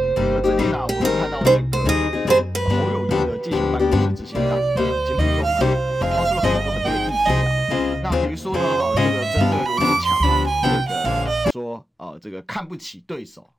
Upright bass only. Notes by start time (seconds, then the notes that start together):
Already playing: F1
0.17 G1
0.58 A#1
1.00 G#1
1.41 C2
1.84 D#2
2.25 F#2
2.67 G2
3.09 D#2
3.35 muted upright bass stroke
3.51 D2
3.92 G2
4.19 muted upright bass stroke
4.35 C2
4.75 D2
5.17 D#2
5.59 C2
6.01 F1
6.43 G1
6.85 G#1
7.27 C2
7.68 C#2
8.10 D#2
8.52 F2
8.94 G#2
9.36 G2
9.62 muted upright bass stroke
9.78 F2
10.20 D2
10.63 C2
10.89 muted upright bass stroke
11.04 A#1
11.46 G1